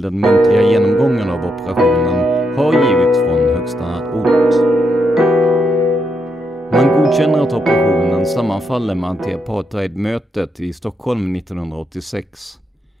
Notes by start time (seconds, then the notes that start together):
0.23 B2 B3 D#4 A#4
1.77 B2 B3 D#4 B4
2.10 D#5
2.72 B2 B3 D#4 A4 B4
2.82 B4
4.24 B2 B3 D4 A#4
4.33 D#4
5.17 E3 B3 F#4 G4 B4
6.73 E3 B3 F#4 G4 C#5
7.05 D#5
7.66 E3 B3 F#4 G4 C#5
9.19 E3 B3 F#4 B4
9.23 B4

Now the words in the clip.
den muntliga genomgången av operationen har givits från högsta ort. Man godkänner att operationen sammanfaller med anti-apartheid-mötet i Stockholm 1986.